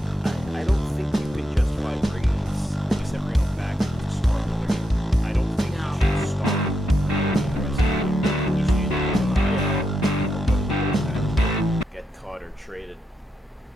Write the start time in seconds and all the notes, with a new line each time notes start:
0.02 G1
0.24 E1, snare, open hi-hat
0.46 E2
0.59 snare
0.68 D2, kick, open hi-hat
0.90 D2
1.12 D2, snare, open hi-hat
1.34 D2
1.57 D2, kick, open hi-hat
1.78 D2
2.02 F#1, snare, open hi-hat
2.23 G1, kick
2.36 snare
2.46 G1, open hi-hat
2.68 G1
2.90 G1, snare, open hi-hat
3.12 G1
3.35 G1, kick, open hi-hat
3.58 G1
3.79 E1, snare, open hi-hat
4.01 G1
4.15 snare
4.24 A1, kick, open hi-hat
4.45 A1
4.67 A1, snare, open hi-hat
4.90 A1, kick
5.12 A1, kick, open hi-hat
5.35 A1, kick
5.56 F#1, snare, open hi-hat
5.78 F#1
5.92 snare
6.01 G1 G2 D3 G3, kick, open hi-hat
6.22 G1 G2 D3
6.44 G1 G2 D3 G3, snare, open hi-hat
6.67 G1 G2 D3
6.89 G1 G2 D3, kick, open hi-hat
7.10 G1 G2 D3 G3
7.34 E1 G2 D3, snare, open hi-hat
7.56 C#2 G2 D3
7.78 D2 D3 F#3 A3, kick, open hi-hat
8.01 D2 D3 F#3
8.23 D2 D3 F#3 A3, snare, open hi-hat
8.47 D2 D3 F#3
8.68 D2 D3 F#3, kick, open hi-hat
8.90 D2 D3 F#3 A3
9.13 B1 D3 F#3, snare, open hi-hat
9.35 G1 G2 D3 G3, kick
9.57 G1 G2 D3 G3, open hi-hat
9.80 G1 G2 D3
10.02 G1 G2 D3 G3, snare, open hi-hat
10.25 G1 G2 D3
10.47 G1 G2 D3, kick, open hi-hat
10.69 G1 G2 D3 G3
10.92 E1 G2 D3, snare, open hi-hat
11.13 G#1 G2 D3
11.28 snare
11.37 A1 A2 E3 A3, kick, open hi-hat
11.58 A1 A2 E3